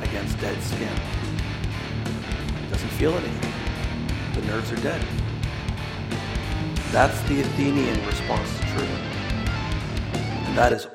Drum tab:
CC |----------------|----------------|----------------|----------------|
HH |o---o---o---o---|o---o---o---o---|o---o---o---o---|o---o---o---o---|
SD |--------o-----o-|--------o-------|--------o-------|--------o-------|
T1 |----------------|----------------|----------------|----------------|
BD |o--o-------o-o--|o--o-------o-o--|o--o-------o-o--|o--o-------o-o--|

CC |----------------|x---x---x---x---|x---x---x---x---|x---x---x---x---|
HH |o---o---o---o---|----------------|----------------|----------------|
SD |--------o-------|--------o-------|--------o-------|--------o-------|
T1 |--------------o-|----------------|----------------|----------------|
BD |o--o-------o-o--|o--o--o-------o-|o--o--o-------o-|o--o--o-------o-|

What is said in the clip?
against dead skin? Doesn't feel anything. The nerves are dead. That's the Athenian response to truth. And that is